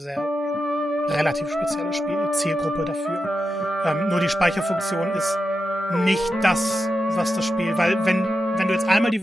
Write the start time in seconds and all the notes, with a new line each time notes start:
0.17 D4 D5
0.55 D4
1.51 E5
1.70 D4 D5
2.09 D4
3.05 E5
3.24 G3 D5
3.63 G3
4.59 E5
4.78 G3 D5
5.17 G3
5.93 A4
6.13 A#4
6.32 A3 C#5
6.70 A3
7.67 D5
7.86 A3 C#5
8.24 A3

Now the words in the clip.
sehr relativ spezielle Spiel Zielgruppe dafür. Ähm, nur die Speicherfunktion ist nicht das, was das Spiel, weil wenn, wenn du jetzt einmal die